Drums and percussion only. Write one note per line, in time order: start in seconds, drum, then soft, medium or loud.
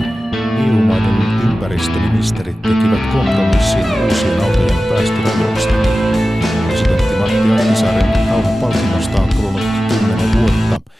3.53 kick loud
3.53 open hi-hat medium
3.82 open hi-hat soft
4.10 snare loud
4.10 open hi-hat medium
4.40 open hi-hat soft
4.54 kick medium
4.69 kick medium
4.69 open hi-hat medium
4.97 open hi-hat soft
5.25 snare loud
5.25 open hi-hat medium
5.55 open hi-hat soft
5.70 kick medium
5.84 kick medium
5.84 open hi-hat medium
6.14 open hi-hat medium
6.42 snare loud
6.42 open hi-hat medium
6.71 open hi-hat soft
6.85 kick medium
6.99 kick medium
6.99 open hi-hat medium
7.29 open hi-hat soft
7.58 snare medium
7.58 open hi-hat medium
7.87 open hi-hat soft
8.01 kick medium
8.15 kick medium
8.15 open hi-hat medium
8.45 open hi-hat soft
8.73 snare loud
8.73 open hi-hat medium
9.03 open hi-hat soft
9.17 kick medium
9.31 kick medium
9.31 open hi-hat medium
9.61 open hi-hat medium
9.89 snare loud
9.89 open hi-hat medium
10.19 open hi-hat medium
10.33 kick medium
10.48 kick medium
10.48 open hi-hat medium